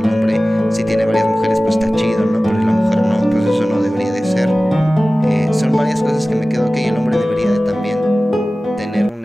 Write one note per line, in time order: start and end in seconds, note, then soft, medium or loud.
0.04 2.40 A2 medium
0.32 1.55 E3 soft
0.59 1.66 A3 soft
0.88 1.41 C#4 soft
1.14 1.57 A4 medium
1.42 2.44 C#4 soft
1.68 2.17 A3 medium
1.93 2.44 E3 medium
2.18 2.44 A3 medium
2.44 4.69 A2 medium
2.70 3.85 F#3 medium
2.96 3.96 B3 soft
3.21 3.71 D4 medium
3.46 3.87 B4 medium
3.72 4.73 D4 soft
3.97 4.46 B3 medium
4.22 4.72 F#3 medium
4.47 4.72 B3 medium
4.71 7.07 D#3 medium
4.96 5.46 A3 medium
5.22 5.99 B3 medium
5.47 6.27 A3 medium
5.73 6.16 A4 medium
6.01 6.55 B3 medium
6.28 6.83 A3 medium
6.57 7.13 B3 soft
6.84 7.13 A3 soft
7.13 9.09 E3 medium
7.42 8.01 G#3 soft
7.73 8.63 B3 soft
8.02 8.93 G#3 soft
8.33 8.81 G#4 medium
8.64 9.09 B3 soft
8.94 9.09 G#3 soft